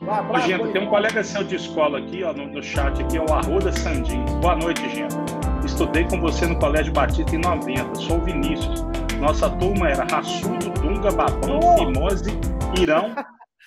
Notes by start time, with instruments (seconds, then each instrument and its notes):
Already playing: tine electric piano F2 A3 D4 E4 G4 C5, handpan E3, synth drone C4 E4 A4 C5, synth texture C5
0.07 tine electric piano F2 A3 D4 E4 G4 C5
0.42 handpan E4
0.76 handpan C4
0.94 handpan A3
1.09 handpan F3, finger snap
1.27 handpan E3
1.61 handpan E4
1.76 handpan C4
1.94 handpan A3
2.74 analog synth bass C2, tine electric piano E3 D4 G4 A4, handpan D4, duduk E4, kick, open hi-hat, shaker
2.78 tine electric piano C5
2.95 shaker
3.09 handpan C4, cajon slap, shaker
3.28 analog synth bass C2, kick, cajon slap, open hi-hat, shaker
3.43 open hi-hat, low conga, shaker
3.61 cajon slap, shaker
3.76 handpan A#3, finger snap, shaker
3.94 kick, open hi-hat, shaker
4.09 handpan G3, duduk D4, open hi-hat, shaker
4.27 handpan E3, cajon bass, shaker
4.42 handpan D4, kick, low conga, shaker
4.61 handpan C4, cajon slap, open hi-hat, shaker
4.76 handpan A#3, finger snap, open hi-hat, shaker
4.94 handpan G3, open hi-hat, shaker
5.08 tine electric piano E3 A3 D4 G4 C5, handpan E3, shaker
5.27 cajon slap, open hi-hat, shaker
5.41 analog synth bass C2, tine electric piano E3 D4 G4 A4 C5, duduk C4, kick, open hi-hat, low conga, shaker
5.62 shaker
5.76 duduk A#3, handpan D4, cajon slap, shaker
5.94 analog synth bass C2, kick, cajon slap, open hi-hat, shaker
6.09 handpan C4, open hi-hat, shaker
6.28 handpan A#3, cajon slap, shaker
6.43 handpan G3, low conga, shaker
6.61 handpan E3, kick, open hi-hat, shaker
6.76 open hi-hat, shaker
6.95 handpan D4, cajon slap, shaker
7.09 handpan C4, kick, shaker
7.27 handpan A#3, cajon bass, kick, open hi-hat, shaker
7.43 analog synth bass E2, duduk D4, finger snap, open hi-hat, low conga, shaker
7.62 open hi-hat, shaker
7.75 tine electric piano E3 A3 D4 G4 C5, handpan G3, cajon bass, shaker
7.94 handpan E3, open hi-hat, shaker
8.07 analog synth bass F1, tine electric piano D3 G3 C4, handpan E4, duduk E4, kick, open hi-hat, shaker
8.11 tine electric piano A4
8.29 shaker
8.43 handpan C4, cajon slap, low conga, shaker
8.61 analog synth bass F1, kick, cajon slap, open hi-hat, shaker
8.76 open hi-hat, shaker
8.94 cajon slap, shaker
9.09 handpan A3, finger snap, shaker
9.28 kick, open hi-hat, shaker
9.43 handpan F3, duduk F4, open hi-hat, low conga, shaker
9.61 handpan E3, cajon bass, shaker
9.76 handpan E4, kick, shaker
9.94 handpan C4, cajon slap, open hi-hat, shaker
10.09 handpan A3, finger snap, open hi-hat, shaker
10.28 handpan F3, open hi-hat, shaker
10.42 tine electric piano D3 G3 C4 F4 A4, handpan F3, low conga, shaker
10.61 cajon slap, open hi-hat, shaker
10.74 analog synth bass F1, tine electric piano D3 G3 C4, duduk G4, kick, open hi-hat, shaker
10.78 tine electric piano A4
10.95 shaker
11.09 handpan E4, duduk A4, cajon slap, shaker
11.28 analog synth bass F1, cajon bass, kick, cajon slap, open hi-hat, shaker
11.43 handpan C4, open hi-hat, low conga, shaker
11.61 handpan A3, cajon slap, shaker
11.76 handpan F3, shaker
11.95 handpan E3, kick, open hi-hat, shaker
12.10 open hi-hat, shaker
12.28 handpan E4, cajon slap, shaker
12.43 handpan C4, kick, low conga, shaker
12.60 tine electric piano D3 G3 C4 F4 A4, handpan A3, cajon bass, kick, open hi-hat, shaker
12.76 analog synth bass A1, duduk A4, finger snap, open hi-hat, shaker